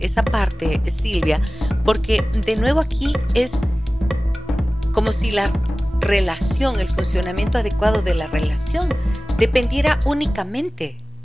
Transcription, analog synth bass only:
0.03 A1
0.17 B1
0.41 A1
0.65 A1
0.99 A1
1.13 A1
1.37 A1
1.61 A1
1.95 A1
2.09 B1
2.33 A1
2.57 A1
2.91 A1
3.05 A1
3.29 A1
3.53 A1
3.87 A1
4.01 B1
4.25 A1
4.49 A1
4.83 A1
4.97 A1
5.21 A1
5.45 A1
5.79 A1
5.93 B1
6.17 A1
6.41 A1
6.75 A1
6.89 A1
7.13 A1
7.37 A1
7.71 A1
7.85 B1
8.09 A1
8.33 A1
8.67 A1
8.81 A1
9.05 A1
9.29 A1
9.63 A1
9.77 B1
10.01 A1
10.25 A1

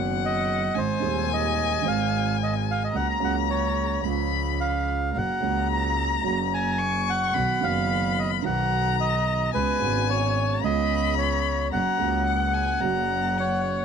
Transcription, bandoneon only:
0.26 D#5
0.78 C5
1.33 D#5
1.87 F5
2.43 D#5
2.71 F5
2.84 D#5
2.96 F#5
3.09 A#5
3.24 F#5
3.50 C#5
4.60 F5
5.17 F#5
5.73 A#5
6.27 A#5
6.54 G#5
7.10 F#5
7.64 F5
8.19 D#5
8.46 F#5
9.00 D#5
9.54 B4
10.10 C#5
10.65 D#5
11.18 C#5
11.73 F#5
13.40 C#5

